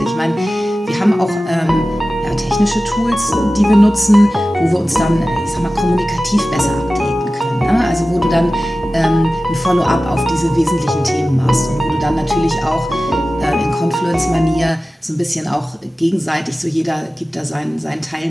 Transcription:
<<
  \new Staff \with { instrumentName = "Clean electric guitar" } { \time 4/4 \key ees \minor \tempo 4 = 147 <bes bes'>8. <ges ges'>16 <aes aes'>4 <bes bes'>8 <ges ges'>8 <f f'>4 | <ces'' ces'''>8. <bes' bes''>16 <bes' bes''>4 <aes' aes''>8 <bes' bes''>8 <ces'' ces'''>8 <des'' des'''>8 | <b' b''>8. <aes' aes''>16 <bes' bes''>4 <b' b''>8 <aes' aes''>8 <fis' fis''>8 r8 | <ces'' ces'''>8. <bes' bes''>16 <bes' bes''>4 <aes' aes''>8 <bes' bes''>8 <ces'' ces'''>8 <des'' des'''>8 |
<bes' bes''>8. <ges' ges''>16 <aes' aes''>4 <bes' bes''>8 <ges' ges''>8 <f' f''>4 | <ces'' ces'''>8. <bes' bes''>16 <bes' bes''>4 <aes' aes''>8 <bes' bes''>8 <ces'' ces'''>8 <des'' des'''>8 | <b' b''>8. <aes' aes''>16 <bes' bes''>4 <b' b''>8 <aes' aes''>8 <fis' fis''>8 r8 | <ces'' ces'''>8. <bes' bes''>16 <bes' bes''>4 <aes' aes''>8 <bes' bes''>8 <ces'' ces'''>8 <des'' des'''>8 |
<bes' bes''>8. <ges' ges''>16 <aes' aes''>4 <bes' bes''>8 <ges' ges''>8 <f' f''>4 | }
  \new Staff \with { instrumentName = "Felt piano" } { \clef bass \time 4/4 \key ees \minor r1 | <bes, ees ges ees'>1 | <dis fis b cis'>1 | <bes, ees ges ees'>2.~ <bes, ees ges ees'>8 <ees ges bes ges'>8 |
<des f bes des'>1 | <bes, ees ges ees'>1 | <dis fis b cis'>1 | <bes, ees ges ees'>2.~ <bes, ees ges ees'>8 <ees ges bes ges'>8 |
<des f bes des'>1 | }
  \new Staff \with { instrumentName = "808-style bass" } { \clef bass \time 4/4 \key ees \minor r1 | ees,,4. ees,,2~ ees,,8 | b,,2~ b,,8 fis,4. | ees,,4 ges,16 ees,,16 ees,,2~ ees,,8 |
bes,,4 f,16 bes,,16 r4 bes,,4. | ees,,4. ees,,2~ ees,,8 | b,,2~ b,,8 fis,4. | ees,,4 ges,16 ees,,16 ees,,2~ ees,,8 |
bes,,4 f,16 bes,,16 r4 bes,,4. | }
>>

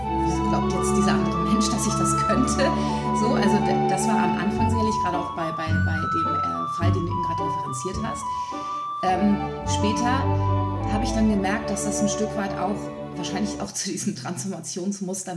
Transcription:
<<
  \new Staff \with { instrumentName = "Flute" } { \time 4/4 \key d \major \tempo 4 = 106 a''8 b''8 cis'''16 d'''8. cis'''16 d'''8. cis'''16 e'''8. | d'''8 b''8 a''16 b''8. a''16 g''8. a''8. r16 | a''16 b''8. cis'''8 d'''8 fis'''8 e'''4 d'''8 | cis'''8 b''4 d'''8 cis'''8 b''8 d'''4 |
fis''8 g''8 a''16 b''8. a''16 b''8. g''8 e''8 | d''2. r4 | }
  \new Staff \with { instrumentName = "Violin section" } { \time 4/4 \key d \major fis''2 e''2 | fis''4 fis''2 fis''4 | r4 d''4 r4 d''4 | r4 d''4 r4 d''4 |
d''4 d''4 d''4 a'4 | a'4 fis'8 g'8 a'16 b'8. a'16 b'8. | }
  \new Staff \with { instrumentName = "Violin section" } { \time 4/4 \key d \major a'4 a'4 a'2 | fis'4 b'4 a'4 a'4 | r4 a'4 r4 a'4 | r4 g'4 r4 g'4 |
a'4 a'4 g'8 fis'8 e'4 | fis'2.~ fis'8 r8 | }
  \new Staff \with { instrumentName = "Viola section" } { \time 4/4 \key d \major e'4 fis'4 e'4 e'4 | d'4 fis'2 fis'4 | r4 d'4 r4 d'4 | r4 d'4 r4 d'4 |
d'4 d'4 d'4 cis'4 | d'2.~ d'8 r8 | }
  \new Staff \with { instrumentName = "Cello section" } { \clef bass \time 4/4 \key d \major cis,1 | d,1 | fis,4 r4 fis,4 r4 | g,4 r4 d,4 r4 |
d,4 fis,4 g,4 a,4 | d2.~ d8 r8 | }
  \new Staff \with { instrumentName = "Double bass section" } { \clef bass \time 4/4 \key d \major cis,1 | d,1 | fis,,4 r4 fis,,4 r4 | g,,4 r4 d,4 r4 |
d,4 fis,,4 g,,4 a,,4 | d,2.~ d,8 r8 | }
>>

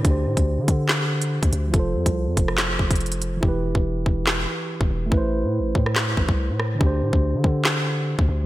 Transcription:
<<
  \new Staff \with { instrumentName = "Tine electric piano" } { \time 4/4 \key d \dorian \tempo 4 = 142 <d d' g' c''>1 | <f f' a' c''>1 | <e e' g' b'>1 | <a e' b' c''>1 |
<d d' g' c''>1 | }
  \new Staff \with { instrumentName = "808-style bass" } { \clef bass \time 4/4 \key d \dorian d,8 a,16 d,8 d16 d4.~ d16 d,16 d,8 | f,,8 f,16 c,8 f,16 f,,4 f,,4. | e,,8. e,,8. e,,4 r8. e,,16 e,,8 | a,,8. a,16. a,,16. a,4 a,,16 c,8 a,8. |
d,8 a,16 d,8 d16 d4.~ d16 d,16 d,8 | }
  \new DrumStaff \with { instrumentName = "Drums" } \drummode { \time 4/4 <hh bd>8. <hh bd>16 r8 <hh bd>8 <hc sn>8. hh16 r16 <hh bd>16 hh8 | <hh bd>8. <hh bd>16 r8 <hh bd>16 ss16 <hc hh sn>8 bd16 <hh bd>32 hh32 hh32 hh32 hh16 hh8 | bd8. bd16 r8 bd8 <hc sn>4 r16 bd8. | bd4 r8 bd16 ss16 <hc sn>8 bd16 bd16 r8 ss8 |
bd8. bd16 r8 bd8 <hc sn>4 r16 bd8. | }
>>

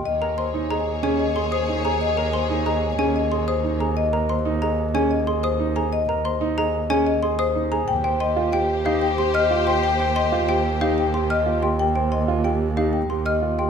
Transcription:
<<
  \new Staff \with { instrumentName = "Xylophone" } { \time 6/4 \key ees \mixolydian \tempo 4 = 184 r8 bes''8 c'''8 r8 bes''8 r8 aes''8 r8 c'''8 ees'''8 r8 bes''8 | r8 bes''8 c'''8 r8 bes''8 r8 aes''8 r8 c'''8 ees'''8 r8 bes''8 | r8 bes''8 c'''8 r8 bes''8 r8 aes''8 r8 c'''8 ees'''8 r8 bes''8 | r8 bes''8 c'''8 r8 bes''8 r8 aes''8 r8 c'''8 ees'''8 r8 bes''8 |
r8 g''8 c'''8 r8 g''8 r8 f''8 r8 c'''8 f'''8 r8 g''8 | r8 g''8 c'''8 r8 g''8 r8 f''8 r8 c'''8 f'''8 r8 g''8 | r8 g''8 c'''8 r8 g''8 r8 f''8 r8 c'''8 f'''8 r8 g''8 | }
  \new Staff \with { instrumentName = "Marimba" } { \time 6/4 \key ees \mixolydian ees''8 r8 c''8 r8 ees''8 r8 aes'8 ees''8 r8 c''8 r8 aes''8 | ees''8 r8 c''8 r8 ees''8 r8 aes'8 ees''8 r8 c''8 r8 aes''8 | ees''8 r8 c''8 r8 ees''8 r8 aes'8 ees''8 r8 c''8 r8 aes''8 | ees''8 r8 c''8 r8 ees''8 r8 aes'8 ees''8 r8 c''8 r8 aes''8 |
g''8 r8 ees''8 r8 g''8 r8 g'8 g''8 r8 ees''8 r8 c'''8 | g''8 r8 ees''8 r8 g''8 r8 g'8 g''8 r8 ees''8 r8 c'''8 | g''8 r8 ees''8 r8 g''8 r8 g'8 g''8 r8 ees''8 r8 c'''8 | }
  \new Staff \with { instrumentName = "Violin section" } { \time 6/4 \key ees \mixolydian <aes' des''>1.~ | <aes' des''>1~ <aes' des''>4. r8 | r1. | r1. |
<g' c''>1.~ | <g' c''>1~ <g' c''>4. r8 | r1. | }
  \new Staff \with { instrumentName = "Grand piano" } { \time 6/4 \key ees \mixolydian r8 bes'8 r8 ees'8 aes'8 r8 des'8 r8 aes'8 r8 ees'8 aes'8 | r8 bes'8 r8 ees'8 aes'8 r8 des'8 r8 aes'8 r8 ees'8 aes'8 | r8 bes'8 r8 ees'8 aes'8 r8 des'8 r8 aes'8 r8 ees'8 aes'8 | r8 bes'8 r8 ees'8 aes'8 r8 des'8 r8 aes'8 r8 ees'8 aes'8 |
r8 c''8 r8 f'8 g'8 r8 ees'8 r8 g'8 r8 f'8 g'8 | r8 c''8 r8 f'8 g'8 r8 ees'8 r8 g'8 r8 f'8 g'8 | r8 c''8 r8 f'8 g'8 r8 ees'8 r8 g'8 r8 f'8 g'8 | }
  \new Staff \with { instrumentName = "Double bass" } { \clef bass \time 6/4 \key ees \mixolydian ees,1.~ | ees,1.~ | ees,1.~ | ees,1. |
ees,1.~ | ees,1.~ | ees,1. | }
>>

